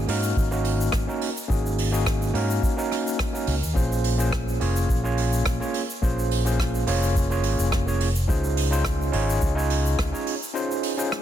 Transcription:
0.08 G#2 A#3 C#4 D#4 F#4 A#4, open hi-hat
0.23 shaker
0.37 G#1, kick, shaker
0.51 A#3 C#4 D#4 F#4 A#4, shaker
0.64 open hi-hat
0.81 shaker
0.92 G#1, kick, cross-stick, shaker
1.07 A#3 C#4 D#4 F#4 A#4, shaker
1.21 open hi-hat
1.37 shaker
1.48 G#1 A#3 C#4 D#4 F#4 G#4, kick, shaker
1.66 shaker
1.78 open hi-hat
1.92 A#3 C#4 D#4 F#4 G#4, shaker
2.06 kick, cross-stick, shaker
2.22 shaker
2.33 G#2 A#3 C#4 D#4 F#4 A#4, open hi-hat
2.50 shaker
2.63 kick, shaker
2.76 A#3 C#4 D#4 F#4 A#4, shaker
2.92 cross-stick, open hi-hat
3.07 shaker
3.19 kick, cross-stick, shaker
3.32 A#3 C#4 D#4 F#4 A#4, shaker
3.47 C#2, open hi-hat
3.63 D#2, shaker
3.74 A#1 A#3 C#4 F4 G#4 C5, kick, shaker
3.92 shaker
4.04 open hi-hat
4.18 A#3 C#4 F4 G#4 C5, shaker
4.32 kick, cross-stick
4.48 shaker
4.59 F1 A#3 C#4 F4 G#4 C#5, open hi-hat
4.76 shaker
4.89 A#1, kick, shaker
5.03 A#3 C#4 F4 G#4 C#5, shaker
5.18 open hi-hat
5.33 shaker
5.46 A#1, kick, cross-stick, shaker
5.60 A#3 C#4 F4 G#4 C#5, shaker
5.74 open hi-hat
5.90 shaker
6.02 A#1 A#3 C#4 F4 G#4 C5, kick, shaker
6.19 shaker
6.31 open hi-hat
6.45 A#3 C#4 F4 G#4 C5, shaker
6.59 kick, cross-stick, shaker
6.75 shaker
6.87 F1 A#3 C#4 F4 G#4 C#5, open hi-hat
7.03 shaker
7.16 kick, shaker
7.30 A#3 C#4 F4 G#4 C#5, shaker
7.43 G#1, open hi-hat
7.59 F1, shaker
7.72 kick, cross-stick, shaker
7.86 A#3 C#4 F4 G#4 C#5, shaker
8.00 open hi-hat
8.16 shaker
8.28 C#2 C#4 D#4 F4 G#4 C5, kick, shaker
8.44 shaker
8.57 open hi-hat
8.70 C#4 D#4 F4 G#4 C5, shaker
8.85 kick, cross-stick, shaker
9.02 shaker
9.12 G#1 C#4 D#4 F4 G#4 C#5, open hi-hat
9.30 shaker
9.41 C#2, kick, shaker
9.55 C#4 D#4 F4 G#4 C#5, shaker
9.70 open hi-hat
9.86 shaker
9.99 C#2, kick, cross-stick, shaker
10.12 C#4 D#4 F4 G#4 C#5, shaker
10.27 open hi-hat
10.43 shaker
10.54 C#4 D#4 F4 G#4 C5, shaker
10.71 shaker
10.83 open hi-hat
10.97 C#4 D#4 F4 G#4 C5, shaker
11.12 cross-stick, shaker

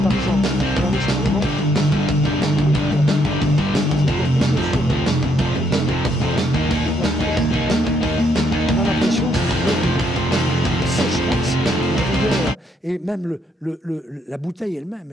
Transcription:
0.10 C2 C3 G3 C4, kick, crash
0.26 C2 C3 G3, crash
0.43 C2 C3 G3, snare, crash
0.60 C2 C3 G3 C4, kick, crash
0.76 C2 C3 G3, kick, crash
0.93 C2 C3 G3 C4, kick, crash
1.08 C2 C3 G3, snare, crash
1.25 C3 G3, kick, crash
1.40 G1 G2 D3 G3, kick, crash
1.44 G2 G3
1.58 G2 D3, crash
1.75 G1 G2 D3, snare, crash
1.91 G1 G2 D3 G3, kick, crash
2.06 G1 G2 D3, kick, crash
2.24 F1 G2 D3 G3, kick, crash
2.40 G1 G2 D3, snare, crash
2.57 G1 G2 D3, kick, crash
2.73 G1 G2 D3 G3, kick, crash
2.91 G1 G2 D3, crash
3.07 G1 G2 D3, snare, crash
3.25 G1 G2 D3 G3, kick, crash
3.41 G1 G2 D3, kick, crash
3.58 G1 G2 D3 G3, kick, crash
3.74 G1 G2 D3, snare, crash
3.91 G2 D3, kick, crash
4.07 F1 F2 C3 F3, kick, crash
4.23 F2 C3, crash
4.40 F1 F2 C3, snare, crash
4.56 F1 F2 C3 F3, kick, crash
4.73 F1 F2 C3, kick, crash
4.89 D2 F2 C3 F3, kick, crash
5.06 F1 F2 C3, snare, crash
5.22 F1 F2 C3, kick, crash
5.38 F1 F2 C3 F3, kick, crash
5.55 F1 F2 C3, crash
5.71 F1 F2 C3, snare, crash
5.87 F1 F2 C3 F3, kick, crash
6.04 F1 F2 C3, kick, crash
6.20 F1 F2 C3 F3, kick, crash
6.36 F1 F2 C3, snare, crash
6.53 D#2 D#3 A#3 D#4, kick, crash
6.68 D#2 D#3 A#3 D#4, kick, crash
6.87 D#3 A#3, crash
7.02 D#2 D#3 A#3, snare, crash
7.19 D#2 D#3 A#3 D#4, kick, crash
7.36 D#2 D#3 A#3, kick, crash
7.50 C2 D#3 A#3 D#4, kick, crash
7.68 D#2 D#3 A#3, snare, crash
7.84 D#2 D#3 A#3, kick, crash
8.00 D#2 D#3 A#3 D#4, kick, crash
8.18 D#2 D#3 A#3, crash
8.35 D#2 D#3 A#3, snare, crash
8.51 D#2 D#3 A#3 D#4, kick, crash
8.68 D#2 D#3 A#3, kick, crash
8.84 D#2 D#3 A#3 D#4, kick, crash
9.00 G2 D#3 A#3, snare, crash
9.15 D#3 A#3, kick, crash
9.33 F1 F2 C3 F3, kick, crash
9.49 F1 F2 C3 F3, kick, crash
9.64 F1 F2 C3 F3, snare, crash
9.80 F1 F2 C3 F3, kick, crash
9.96 F1 F2 C3 F3, kick, crash
10.13 F1 F2 C3 F3, kick, crash
10.30 F1 F2 C3 F3, snare, crash
10.48 F1 F2 C3 F3, crash
10.63 F1 F2 C3 F3, kick, crash
10.80 F1 F2 C3 F3, kick, crash
10.97 F1 F2 C3 F3, snare, crash
11.14 F1 F2 C3 F3, kick, crash
11.29 F1 F2 C3 F3, kick, crash
11.46 F1 F2 C3 F3, kick, crash
11.62 F1 F2 C3 F3, crash
11.66 snare
11.79 F1 F2 C3 F3, crash
11.95 C2 C3 G3 C4, kick, crash
12.12 C2 C3 G3 C4, kick, crash
12.27 C2 C3 G3 C4, crash
12.31 snare
12.43 C2 C3 G3 C4, kick
12.47 crash

